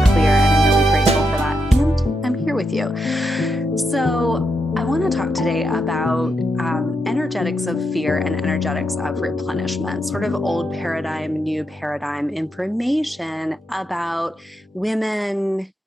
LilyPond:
<<
  \new Staff \with { instrumentName = "Violin" } { \time 6/8 \key g \major \tempo 4. = 59 g''2~ g''8 r8 | r2. | r2. | r2. |
r2. | r2. | r2. | }
  \new Staff \with { instrumentName = "French horn section" } { \time 6/8 \key g \major e'4 d'8 e'4 d'8 | r2. | r2. | r2. |
r2. | r2. | r2. | }
  \new Staff \with { instrumentName = "Analog synth pad" } { \time 6/8 \key g \major <d b g'>2. | r2. | r2. | r2. |
r2. | r2. | r2. | }
  \new Staff \with { instrumentName = "Upright piano" } { \time 6/8 \key g \major r2. | r2. | r2 a''4 | r2. |
r2. | r2. | r2. | }
  \new Staff \with { instrumentName = "Upright piano" } { \time 6/8 \key g \major g8 d'8 b'8 d''8 d'8 b'8 | a,8 e8 a8 c'8 e8 a8 | e,8 e8 a8 c'8 e8 a8 | b,8 fis8 d'8 fis'8 fis8 d'8 |
fis,8 fis8 d'8 fis'8 fis8 d'8 | <g, d b g' d'' g''>2.~ | <g, d b g' d'' g''>2. | }
  \new Staff \with { instrumentName = "Fingered electric bass" } { \clef bass \time 6/8 \key g \major g,,2~ g,,8 e,,8 | r2. | r2. | r2. |
r2. | r2. | r2. | }
  \new DrumStaff \with { instrumentName = "Drums" } \drummode { \time 6/8 <hh bd>8 hh8 hh8 <hh sn>8 hh8 <hh bd>8 | r4. r4. | r4. r4. | r4. r4. |
r4. r4. | r4. r4. | r4. r4. | }
>>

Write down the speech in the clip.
clear, and I'm really grateful for that. And I'm here with you. So I want to talk today about um, energetics of fear and energetics of replenishment, sort of old paradigm, new paradigm information about women,